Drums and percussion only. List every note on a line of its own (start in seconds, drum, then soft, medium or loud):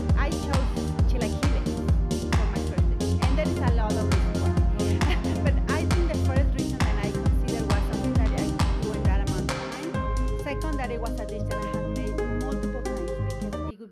0.09 kick loud
0.09 closed hi-hat medium
0.32 open hi-hat loud
0.43 closed hi-hat medium
0.54 kick loud
0.54 clap loud
0.54 closed hi-hat medium
0.77 open hi-hat loud
0.88 closed hi-hat medium
0.99 kick loud
0.99 closed hi-hat medium
1.21 open hi-hat loud
1.32 closed hi-hat medium
1.44 kick loud
1.44 clap loud
1.44 closed hi-hat medium
1.66 open hi-hat medium
1.77 closed hi-hat medium
1.88 kick loud
1.88 closed hi-hat medium
2.11 open hi-hat loud
2.22 closed hi-hat medium
2.33 kick loud
2.33 clap loud
2.33 closed hi-hat medium
2.56 open hi-hat medium
2.67 closed hi-hat medium
2.78 kick loud
2.78 closed hi-hat medium
3.01 open hi-hat loud
3.12 closed hi-hat medium
3.23 kick loud
3.23 clap loud
3.23 closed hi-hat medium
3.45 open hi-hat medium
3.56 closed hi-hat medium
3.68 kick loud
3.68 closed hi-hat medium
3.90 open hi-hat loud
4.01 closed hi-hat medium
4.12 kick loud
4.12 clap loud
4.12 closed hi-hat medium
4.35 open hi-hat medium
4.46 closed hi-hat medium
4.57 kick loud
4.57 closed hi-hat medium
4.79 open hi-hat loud
4.91 closed hi-hat medium
5.02 kick loud
5.02 clap loud
5.02 closed hi-hat medium
5.24 open hi-hat medium
5.35 closed hi-hat medium
5.47 kick loud
5.47 closed hi-hat medium
5.69 open hi-hat loud
5.80 closed hi-hat medium
5.91 kick loud
5.91 clap loud
5.91 closed hi-hat medium
6.14 open hi-hat medium
6.25 closed hi-hat medium
6.36 kick loud
6.36 closed hi-hat medium
6.59 open hi-hat loud
6.70 closed hi-hat medium
6.81 kick loud
6.81 clap loud
6.81 closed hi-hat medium
7.03 open hi-hat medium
7.15 closed hi-hat medium
7.26 kick loud
7.26 closed hi-hat medium
7.48 open hi-hat loud
7.59 closed hi-hat medium
7.71 kick loud
7.71 clap loud
7.71 closed hi-hat medium
7.93 open hi-hat medium
8.04 closed hi-hat medium
8.15 kick loud
8.15 closed hi-hat medium
8.27 clap soft
8.38 open hi-hat loud
8.49 closed hi-hat medium
8.60 kick loud
8.60 clap loud
8.60 closed hi-hat medium
8.83 open hi-hat medium
8.94 closed hi-hat medium
9.05 kick loud
9.05 closed hi-hat medium
9.27 open hi-hat loud
9.38 closed hi-hat medium
9.50 clap loud
9.50 closed hi-hat medium
9.72 open hi-hat medium
9.83 closed hi-hat medium
9.94 closed hi-hat medium
10.17 closed hi-hat medium
10.28 closed hi-hat medium
10.39 closed hi-hat medium
10.62 closed hi-hat medium
10.73 closed hi-hat medium
10.84 closed hi-hat medium
11.06 closed hi-hat medium
11.18 closed hi-hat medium
11.29 closed hi-hat medium
11.51 closed hi-hat medium
11.62 closed hi-hat medium
11.74 closed hi-hat medium
11.96 closed hi-hat medium
12.07 closed hi-hat medium
12.18 closed hi-hat medium
12.41 closed hi-hat medium
12.52 closed hi-hat medium
12.63 closed hi-hat medium
12.85 closed hi-hat medium
12.97 closed hi-hat medium
13.08 closed hi-hat medium
13.30 closed hi-hat medium
13.42 closed hi-hat medium
13.53 closed hi-hat medium